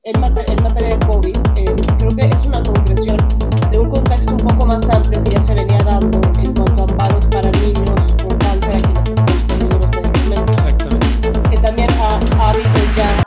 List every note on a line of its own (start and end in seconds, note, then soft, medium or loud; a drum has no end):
0.14 13.23 A2 medium
0.14 0.20 A3 medium
0.14 13.23 A3 medium
0.14 kick loud
0.14 closed hi-hat medium
0.26 0.34 A1 medium
0.26 closed hi-hat medium
0.36 0.42 A4 loud
0.48 0.56 A1 medium
0.48 0.51 A3 medium
0.48 closed hi-hat medium
0.58 kick loud
0.58 closed hi-hat medium
0.69 0.72 A3 medium
0.69 closed hi-hat medium
0.80 0.89 A1 loud
0.80 0.88 A3 medium
0.80 closed hi-hat soft
0.91 0.99 A1 medium
0.91 0.96 A3 medium
0.91 closed hi-hat medium
1.01 1.10 F4 loud
1.01 kick loud
1.01 closed hi-hat medium
1.13 1.21 A1 medium
1.13 closed hi-hat medium
1.23 1.26 E4 medium
1.23 closed hi-hat soft
1.34 1.43 A1 medium
1.34 1.38 A#3 medium
1.34 closed hi-hat medium
1.45 1.50 A3 medium
1.45 kick loud
1.45 closed hi-hat medium
1.56 closed hi-hat medium
1.67 1.75 A1 loud
1.67 1.72 A4 loud
1.67 closed hi-hat medium
1.78 1.86 A1 medium
1.78 1.81 A3 medium
1.78 closed hi-hat medium
1.83 closed hi-hat medium
1.88 kick loud
1.88 closed hi-hat medium
2.00 2.08 A2 medium
2.00 2.03 A3 medium
2.00 closed hi-hat medium
2.10 2.18 A3 medium
2.10 closed hi-hat soft
2.21 2.30 A2 medium
2.21 2.26 A3 medium
2.21 closed hi-hat medium
2.32 2.40 F4 loud
2.32 kick loud
2.32 closed hi-hat medium
2.43 closed hi-hat medium
2.54 2.62 A1 loud
2.54 2.57 E4 medium
2.54 closed hi-hat soft
2.65 2.73 A1 medium
2.65 2.68 A#3 medium
2.65 closed hi-hat medium
2.75 2.81 A3 medium
2.75 kick loud
2.75 closed hi-hat medium
2.87 2.95 A2 medium
2.87 closed hi-hat medium
2.97 3.03 A4 loud
2.97 closed hi-hat soft
3.08 3.17 A1 medium
3.08 3.11 A3 medium
3.08 closed hi-hat medium
3.19 kick loud
3.19 closed hi-hat medium
3.30 3.33 A3 medium
3.30 closed hi-hat medium
3.41 3.49 A1 loud
3.41 3.49 A3 medium
3.41 closed hi-hat medium
3.52 3.60 A2 medium
3.52 3.57 A3 medium
3.52 closed hi-hat soft
3.57 closed hi-hat medium
3.62 3.70 F4 loud
3.62 kick loud
3.62 closed hi-hat medium
3.74 3.82 A1 medium
3.74 closed hi-hat medium
3.84 3.87 E4 medium
3.95 4.04 A1 medium
3.95 3.98 A#3 medium
3.95 closed hi-hat medium
4.06 4.11 A3 medium
4.06 kick loud
4.06 closed hi-hat medium
4.17 closed hi-hat medium
4.27 4.36 A1 medium
4.27 4.33 A4 loud
4.27 closed hi-hat soft
4.39 4.47 A1 medium
4.39 4.42 A3 medium
4.39 closed hi-hat medium
4.49 kick loud
4.49 closed hi-hat medium
4.61 4.69 A1 medium
4.61 4.64 A3 medium
4.61 closed hi-hat soft
4.71 4.79 A3 medium
4.71 closed hi-hat soft
4.82 4.90 A1 medium
4.82 4.87 A3 medium
4.82 closed hi-hat medium
4.93 5.01 F4 loud
4.93 kick loud
4.93 closed hi-hat medium
5.04 closed hi-hat medium
5.14 5.23 A1 loud
5.14 5.18 E4 medium
5.14 closed hi-hat medium
5.26 5.34 A1 medium
5.26 5.29 A#3 medium
5.26 closed hi-hat soft
5.31 closed hi-hat medium
5.36 5.42 A3 medium
5.36 kick loud
5.36 closed hi-hat medium
5.48 5.56 A2 medium
5.48 closed hi-hat medium
5.58 5.63 A4 loud
5.58 closed hi-hat soft
5.69 5.77 A2 medium
5.69 5.72 A3 medium
5.69 closed hi-hat medium
5.80 kick loud
5.80 closed hi-hat medium
5.91 5.94 A3 medium
5.91 closed hi-hat medium
6.01 6.10 A1 medium
6.01 6.10 A3 medium
6.01 closed hi-hat soft
6.13 6.21 A1 medium
6.13 6.18 A3 medium
6.13 closed hi-hat soft
6.23 6.31 F4 loud
6.23 kick loud
6.23 closed hi-hat medium
6.34 6.43 A2 medium
6.34 closed hi-hat soft
6.45 6.50 C4 medium
6.45 closed hi-hat soft
6.56 6.64 A1 medium
6.56 6.61 A#3 medium
6.56 closed hi-hat soft
6.67 6.75 A#3 medium
6.67 kick loud
6.67 closed hi-hat medium
6.78 6.83 A3 medium
6.78 closed hi-hat medium
6.88 6.97 A1 loud
6.88 6.94 G3 medium
6.88 closed hi-hat medium
7.00 7.08 A2 medium
7.00 7.07 A4 medium
7.00 closed hi-hat soft
7.05 closed hi-hat medium
7.10 7.16 A3 medium
7.10 kick loud
7.10 closed hi-hat medium
7.21 7.30 A1 medium
7.21 closed hi-hat soft
7.32 7.37 A4 loud
7.32 open hi-hat loud
7.43 7.51 A1 medium
7.43 7.46 A3 medium
7.43 closed hi-hat medium
7.54 kick loud
7.54 snare loud
7.54 closed hi-hat medium
7.65 7.68 A3 medium
7.65 closed hi-hat medium
7.75 7.84 A1 loud
7.75 7.83 A3 medium
7.75 open hi-hat loud
7.87 7.95 A1 medium
7.87 7.92 A3 medium
7.87 closed hi-hat soft
7.97 8.05 F4 loud
7.97 kick loud
7.97 closed hi-hat medium
8.08 8.17 A1 medium
8.08 closed hi-hat soft
8.19 8.22 E4 medium
8.19 open hi-hat loud
8.30 8.38 A1 medium
8.30 8.33 A#3 medium
8.30 closed hi-hat soft
8.41 8.46 A3 medium
8.41 kick loud
8.41 snare loud
8.41 closed hi-hat medium
8.52 closed hi-hat medium
8.62 8.71 A1 medium
8.62 8.68 A4 loud
8.62 open hi-hat loud
8.74 8.82 A1 medium
8.74 8.77 A3 medium
8.74 closed hi-hat soft
8.79 closed hi-hat medium
8.84 kick loud
8.84 closed hi-hat medium
8.95 9.03 A2 medium
8.95 8.98 A3 medium
8.95 closed hi-hat medium
9.06 9.14 A3 medium
9.06 open hi-hat loud
9.17 9.25 A2 medium
9.17 9.22 A3 medium
9.17 closed hi-hat soft
9.27 9.36 F4 loud
9.27 kick loud
9.27 snare loud
9.27 closed hi-hat medium
9.39 closed hi-hat medium
9.49 9.58 A1 medium
9.49 9.53 E4 medium
9.49 snare soft
9.49 open hi-hat loud
9.61 9.69 A1 medium
9.61 9.64 A#3 medium
9.61 closed hi-hat soft
9.71 9.76 A3 medium
9.71 kick loud
9.71 closed hi-hat medium
9.82 9.90 A2 medium
9.82 closed hi-hat soft
9.93 9.98 A4 loud
9.93 open hi-hat loud
10.04 10.12 A1 medium
10.04 10.07 A3 medium
10.04 closed hi-hat medium
10.14 kick loud
10.14 snare loud
10.14 closed hi-hat medium
10.26 10.29 A3 medium
10.26 closed hi-hat medium
10.36 10.45 A1 loud
10.36 10.44 A3 medium
10.36 open hi-hat loud
10.47 10.56 A2 medium
10.47 10.53 A3 medium
10.47 closed hi-hat soft
10.53 closed hi-hat medium
10.58 10.66 F4 loud
10.58 kick loud
10.58 closed hi-hat medium
10.58 riser medium
10.69 10.77 A1 medium
10.69 closed hi-hat medium
10.80 10.83 E4 medium
10.80 open hi-hat loud
10.91 10.99 A1 medium
10.91 10.94 A#3 medium
10.91 closed hi-hat medium
11.01 11.07 A3 medium
11.01 kick loud
11.01 snare loud
11.01 closed hi-hat medium
11.13 closed hi-hat medium
11.23 11.32 A1 medium
11.23 11.29 A4 loud
11.23 open hi-hat loud
11.34 11.43 A1 medium
11.34 11.37 A3 medium
11.34 closed hi-hat medium
11.45 kick loud
11.45 closed hi-hat medium
11.56 11.64 A1 medium
11.56 11.59 A3 medium
11.56 closed hi-hat medium
11.67 11.75 A3 medium
11.67 open hi-hat loud
11.78 11.86 A1 medium
11.78 11.83 A3 medium
11.78 closed hi-hat medium
11.88 11.97 F4 loud
11.88 kick loud
11.88 snare loud
11.88 closed hi-hat medium
12.00 closed hi-hat soft
12.10 12.19 A1 loud
12.10 12.13 E4 medium
12.10 open hi-hat loud
12.21 12.30 A1 medium
12.21 12.24 A#3 medium
12.21 closed hi-hat medium
12.27 closed hi-hat medium
12.32 12.37 A3 medium
12.32 kick loud
12.32 closed hi-hat medium
12.43 12.51 A2 medium
12.43 closed hi-hat medium
12.54 12.59 A4 loud
12.54 open hi-hat loud
12.65 12.73 A2 medium
12.65 12.68 A3 medium
12.65 closed hi-hat medium
12.75 kick loud
12.75 snare loud
12.75 closed hi-hat medium
12.87 12.90 A3 medium
12.87 closed hi-hat medium
12.97 13.06 A1 loud
12.97 13.05 A3 medium
12.97 snare soft
12.97 open hi-hat loud
13.08 13.17 A1 medium
13.08 13.13 A3 medium
13.08 closed hi-hat medium
13.19 13.23 F4 loud
13.19 kick loud
13.19 closed hi-hat medium